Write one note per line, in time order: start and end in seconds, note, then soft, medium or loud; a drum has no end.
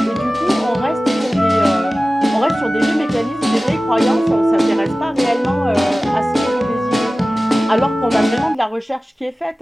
0.00 0.17 A3 medium
0.07 0.18 C#5 medium
0.15 0.54 D2 medium
0.15 1.33 B3 medium
0.15 0.60 D5 loud
0.15 kick medium
0.34 snare soft
0.47 0.59 A3 medium
0.47 0.60 D4 medium
0.47 0.60 E4 medium
0.47 snare medium
0.47 hi-hat pedal soft
0.62 0.75 B4 medium
0.75 1.13 A1 medium
0.75 1.17 A4 medium
0.75 kick medium
1.06 1.18 A3 medium
1.06 1.19 D4 medium
1.06 1.19 E4 medium
1.06 snare medium
1.06 hi-hat pedal soft
1.20 snare medium
1.32 1.71 F#2 medium
1.32 2.52 C#4 loud
1.32 kick medium
1.37 1.82 E5 loud
1.49 snare soft
1.62 1.76 A3 medium
1.62 1.76 C#4 medium
1.62 1.77 F#4 medium
1.62 snare medium
1.62 hi-hat pedal soft
1.83 1.93 F#5 medium
1.91 2.30 A1 medium
1.91 kick medium
1.96 2.41 G#5 loud
2.21 2.34 A3 medium
2.21 2.35 C#4 medium
2.21 2.36 F#4 medium
2.21 snare medium
2.21 hi-hat pedal soft
2.41 2.53 E5 medium
2.49 2.88 D2 medium
2.49 3.42 D4 medium
2.49 2.94 F#5 loud
2.49 kick medium
2.80 2.93 A3 medium
2.80 2.94 D4 medium
2.80 2.94 F#4 medium
2.80 snare medium
2.80 hi-hat pedal soft
2.99 3.10 D5 medium
3.09 3.47 A#1 medium
3.09 kick medium
3.09 snare soft
3.14 3.54 C#5 medium
3.41 3.53 A3 medium
3.41 3.54 D4 soft
3.41 3.54 F#4 medium
3.41 snare medium
3.41 hi-hat pedal soft
3.55 snare medium
3.62 3.68 B4 medium
3.68 4.06 A1 loud
3.68 4.87 E4 loud
3.68 4.03 A4 medium
3.68 kick medium
3.98 4.11 A3 medium
3.98 4.12 C#4 medium
3.98 4.12 E4 medium
3.98 snare medium
3.98 hi-hat pedal soft
4.03 4.15 B4 medium
4.16 4.29 C#5 medium
4.27 4.65 A1 medium
4.27 4.75 A4 medium
4.27 kick medium
4.58 4.71 A3 medium
4.58 4.71 C#4 medium
4.58 4.72 E4 medium
4.58 snare medium
4.58 hi-hat pedal soft
4.74 4.86 B4 medium
4.86 5.24 B1 loud
4.86 6.06 C#4 medium
4.86 5.02 A4 medium
4.86 kick medium
5.16 5.29 F#3 medium
5.16 5.30 B3 medium
5.16 5.30 D#4 medium
5.16 snare medium
5.16 hi-hat pedal soft
5.23 5.75 B4 medium
5.44 5.82 F#2 loud
5.44 kick medium
5.75 5.87 F#3 medium
5.75 5.88 B3 medium
5.75 5.89 D#4 medium
5.75 snare medium
5.75 hi-hat pedal soft
5.91 snare medium
6.03 6.41 E2 loud
6.03 7.20 B3 medium
6.03 6.33 G#4 loud
6.03 kick medium
6.34 6.46 G#3 medium
6.34 6.47 B3 medium
6.34 6.47 E4 medium
6.34 6.48 A4 medium
6.34 snare medium
6.34 hi-hat pedal soft
6.46 6.59 B4 medium
6.60 6.99 A#1 loud
6.60 7.07 C#5 medium
6.60 kick medium
6.91 7.04 G#3 medium
6.91 7.04 B3 medium
6.91 7.05 E4 medium
6.91 snare medium
6.91 hi-hat pedal soft
7.05 7.11 B4 medium
7.18 7.58 A1 loud
7.18 7.75 A3 medium
7.18 8.06 A4 medium
7.18 kick medium
7.36 snare soft
7.51 7.64 A3 medium
7.51 7.64 C#4 medium
7.51 7.65 E4 medium
7.51 snare medium
7.51 hi-hat pedal medium
7.78 8.16 E2 medium
7.78 8.13 C#4 medium
7.78 kick medium
8.10 8.23 A3 medium
8.10 8.38 A3 medium
8.10 8.23 C#4 medium
8.10 8.24 E4 medium
8.10 8.39 F#5 medium
8.10 snare soft
8.10 hi-hat pedal soft
8.24 snare medium
8.37 8.52 G#5 loud
8.37 kick medium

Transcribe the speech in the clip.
Et du coup, on reste sur des on reste sur des vieux mécanismes, des vieilles croyances et on s'intéresse pas réellement à ce qu'est l'obésité alors qu'on a vraiment de la recherche qui est faite.